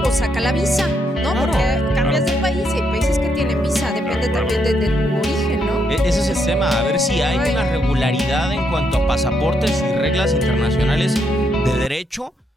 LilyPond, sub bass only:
\new Staff \with { instrumentName = "Sub bass" } { \clef bass \time 4/4 \key fis \minor \tempo 4 = 81 cis,8 cis,8. r16 cis,8 cis,8 cis8 cis,8 cis,8 | d,8 d,8. r16 d,8 d,8 d8 d,8 a,,8 | b,,8 b,,8. r16 b,,8 b,,8 b,8 b,,8 b,,8 | cis,8 cis,8. r16 cis,8 cis,8 cis8 cis,8 b,,8 | }